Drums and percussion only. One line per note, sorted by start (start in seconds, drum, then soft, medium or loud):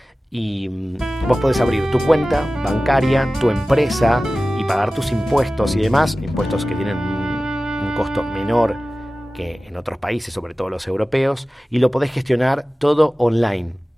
0.99 open hi-hat soft
1.21 kick medium
1.33 closed hi-hat soft
1.55 snare soft
1.66 open hi-hat soft
2.00 cross-stick medium
2.00 closed hi-hat medium
2.33 open hi-hat soft
2.67 closed hi-hat soft
3.00 open hi-hat soft
3.35 cross-stick medium
3.35 closed hi-hat soft
3.56 kick medium
3.56 open hi-hat soft
3.67 open hi-hat soft
3.90 snare medium
3.90 ride medium
4.24 open hi-hat soft
4.36 open hi-hat soft
4.69 cross-stick medium
4.69 closed hi-hat medium
4.91 open hi-hat soft
5.03 open hi-hat soft
5.26 snare soft
5.37 closed hi-hat soft
5.82 snare medium
5.94 snare medium
6.05 high tom medium
6.17 high tom medium
6.28 high tom medium
6.39 kick soft
6.39 crash medium
6.61 cymbal swell soft